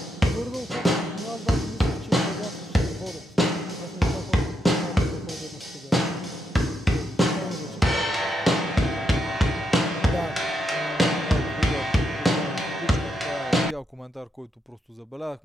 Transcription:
0.22 kick, open hi-hat
0.54 open hi-hat
0.69 snare
0.85 snare, open hi-hat
1.17 open hi-hat
1.48 kick, open hi-hat
1.80 kick, open hi-hat
2.12 snare, open hi-hat
2.43 open hi-hat
2.75 kick, open hi-hat
3.06 open hi-hat
3.38 snare, open hi-hat
3.69 open hi-hat
4.02 kick, open hi-hat
4.33 kick, open hi-hat
4.65 snare, open hi-hat
4.97 kick, open hi-hat
5.29 open hi-hat
5.60 open hi-hat
5.92 snare, open hi-hat
6.24 open hi-hat
6.55 kick, open hi-hat
6.87 kick, open hi-hat
7.19 snare, open hi-hat
7.51 open hi-hat
7.82 kick, crash
8.14 ride
8.46 snare, ride
8.77 kick, ride
9.09 kick, ride
9.41 kick, ride
9.73 snare, ride
10.04 kick, ride
10.36 ride
10.68 ride
11.00 snare, ride
11.31 kick, ride
11.63 kick, ride
11.94 kick, ride
12.25 snare, ride
12.57 ride
12.89 kick, ride
13.21 ride
13.53 snare, ride

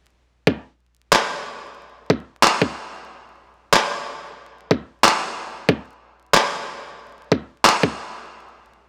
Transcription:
0.47 kick
1.13 clap
2.10 kick
2.43 clap
2.62 kick
3.73 clap
4.71 kick
5.04 clap
5.69 kick
6.34 clap
7.32 kick
7.65 clap
7.83 kick

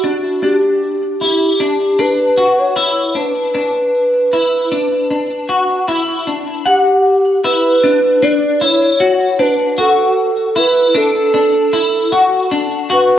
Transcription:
Already playing: F#4
0.04 D4
0.43 D4 G4
1.21 E4 G4
1.60 D4
1.99 D4 B4
2.37 F#4
2.59 C#5
2.76 E4
3.11 C#5
3.15 D4 B4
3.55 D4
4.33 E4
4.71 D4
5.10 D4
5.49 F#4
5.88 E4
6.27 D4
6.66 G4 F#5
7.44 E4 B4
7.83 D4
8.22 D4 D5
8.61 E4 C#5
9.00 F#4
9.39 D4 B4
9.78 F#4 A4
10.56 E4 B4
10.95 D4 A4
11.34 D4
11.73 E4
12.12 F#4
12.52 D4
12.90 F#4 B4

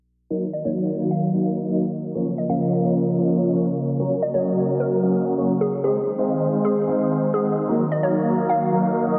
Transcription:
0.30 D#3 F#3 A#3 D#4 F#4 A#4 D#5
0.53 D#5
0.65 F#3 A#3 D#4 A#4 C#5 F5
0.99 F#3 A#3 D#4 A#4 F5
1.11 F5
1.34 F#3 A#3 D#4 A#4 F5
1.69 F#3 A#3 D#4 A#4 D#5
2.15 C#3 F3 A#3 C#4 F4 A#4 C#5
2.38 D#5
2.49 F3 A#3 C#4 A#4 D#5 F5
2.84 F3 A#3 C#4 A#4 D#5
3.19 F3 A#3 C#4 A#4 D#5
3.53 F3 A#3 C#4 A#4 C#5
3.99 F#3 A#3 C#4 F#4 A#4 C#5
4.22 D#5
4.34 F#3 A#3 C#4 A#4 C#5 D#5
4.69 F#3 A#3 C#4 A#4 D#5
4.80 A#4
5.03 F#3 A#3 C#4 A#4 D#5
5.38 F#3 A#3 C#4 A#4 C#5
5.61 G#4
5.84 D#3 G#3 C4 D#4 G#4 C5 D#5
6.19 G#3 C4 D#4 C5 F5
6.53 G#3 C4 D#4 C5 F5
6.65 G#4
6.88 G#3 C4 D#4 C5 F5
7.11 G#3 C4 D#4 C5 F5
7.34 G#3 C4 D#4 G#4 C5 F#5
7.69 F#3 A#3 D#4 F#4 A#4 D#5
7.92 D#5
8.03 F#3 A#3 D#4 A#4 C#5 F5
8.38 F#3 A#3 D#4 A#4 F5
8.49 F5
8.72 F#3 A#3 D#4 A#4 F5
9.07 F#3 A#3 D#4 A#4 D#5

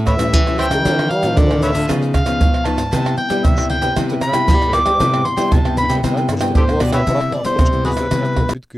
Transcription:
Already playing: A2 G3 C#4 E4
0.06 B4 C#5 E5, muted cavaquinho stroke, pandeiro, tamborim, shaker, surdo
0.18 A2 G3 C#4 E4 A4 C#5 E5, pandeiro, tamborim, shaker
0.33 E3 G4 A4 C#5 E5, pandeiro, shaker, surdo
0.47 G3 C#4 E4, pandeiro, tamborim, shaker
0.58 G4 A4 C5 C#5 E5 G5, pandeiro, tamborim
0.70 C#3 A4 C#5 E5, pandeiro, tamborim, shaker
0.85 D3 A3 C4 D4 F4 A4 C5 F5, pandeiro, shaker, surdo
0.98 A4 C5 F5, pandeiro, tamborim, shaker
1.10 F5, muted cavaquinho stroke, pandeiro
1.22 A2 A3 C4 F4 A4 C5 F5, pandeiro, shaker
1.37 A2 D3 D5, pandeiro, tamborim, shaker, surdo
1.50 A3 C4 F4 A4 C5 F5, pandeiro, tamborim, shaker
1.61 D4 A4 B4 C5 C#5 E5 F5, pandeiro, shaker
1.73 D3 A4 C5 F5, pandeiro, shaker
1.88 C#3 F3 B3 D#4 F4 B4 C#5 F5, pandeiro, tamborim, shaker, surdo
2.02 B4 C#5 F5, pandeiro, shaker
2.13 F5, muted cavaquinho stroke, pandeiro, tamborim, shaker, surdo
2.25 C#3 F3 B3 D#4 B4 C#5 F5, pandeiro, tamborim, shaker
2.40 G#2 F4 B4 C#5 F5, pandeiro, shaker, surdo
2.54 pandeiro, tamborim, shaker
2.65 F3 B3 D#4 F4 B4 C#5 F5 A5, pandeiro, tamborim, shaker
2.77 G#2 B4 C#5 F5, pandeiro, tamborim, shaker
2.91 C3 G3 B3 E4 B4 C5 G5, pandeiro, shaker, surdo
3.05 B4 C5 G5, pandeiro, tamborim, shaker
3.16 G5, muted cavaquinho stroke, pandeiro
3.29 G3 B3 E4 B4 C5 G5, pandeiro, shaker
3.45 G2 C3 E5, pandeiro, tamborim, shaker, surdo
3.57 G3 B3 E4 B4 C5 G5, pandeiro, tamborim, shaker
3.69 E4 B4 C5 G5, pandeiro
3.81 C3 B4 C5 G5, pandeiro, shaker
3.96 C3 G3 B3 E4 B4 C5 G5, pandeiro, tamborim, shaker, surdo
4.09 B4 C5 G5, pandeiro, shaker
4.21 B5, muted cavaquinho stroke, pandeiro, tamborim, shaker
4.33 C3 G3 B3 E4 B4 C5 G5, pandeiro, tamborim, shaker
4.48 G2 G3 E4 B4 C5 G5, pandeiro, shaker, surdo
4.62 pandeiro, tamborim, shaker
4.73 G3 B3 E4 B4 C5 G5 D6, pandeiro, tamborim, shaker
4.85 G3 B4 C5 G5, pandeiro, tamborim, shaker
4.99 C3 G3 B3 E4 B4 C5 G5, pandeiro, shaker, surdo
5.13 B4 C5 G5, pandeiro, tamborim, shaker
5.25 C6, muted cavaquinho stroke, pandeiro
5.36 G3 B3 E4 B4 C5 G5, pandeiro, shaker
5.51 G2 C3 A5, pandeiro, tamborim, shaker, surdo
5.65 G3 B3 E4 B4 C5 G5, pandeiro, tamborim, shaker
5.77 E4 B4 C5 G5 B5, pandeiro, shaker
5.89 C3 B4 C5 G5, pandeiro, shaker
6.03 C3 G3 B3 E4 B4 C5 G5, pandeiro, tamborim, shaker, surdo
6.17 B4 C5 G5, pandeiro, shaker
6.29 G2, muted cavaquinho stroke, pandeiro, tamborim, shaker
6.41 G3 B3 E4 B4 C5 G5, pandeiro, tamborim, shaker
6.55 G2 A2 E4 G4 A4 B4 C5 G5, pandeiro, shaker, surdo
6.69 pandeiro, tamborim, shaker
6.80 B2 G3 B3 E4 B4 C5 D5 G5, pandeiro, tamborim, shaker
6.92 B4 C5 C#5 E5 G5, pandeiro, tamborim, shaker
7.07 C3 G3 B3 E4, pandeiro, shaker, surdo
7.21 pandeiro, tamborim, shaker
7.32 D5, pandeiro
7.45 G3 B3 E4 C5, pandeiro, shaker
7.59 G2 C3, pandeiro, tamborim, shaker, surdo
7.73 G3 B3 E4, pandeiro, shaker
7.85 F#4 G#4 B4, pandeiro
7.97 C3, pandeiro, tamborim, shaker
8.11 C3 G3 B3 E4, pandeiro, tamborim, shaker, surdo
8.25 pandeiro, shaker
8.36 pandeiro, tamborim, surdo
8.49 C3 G3 B3 E4, pandeiro, tamborim, shaker

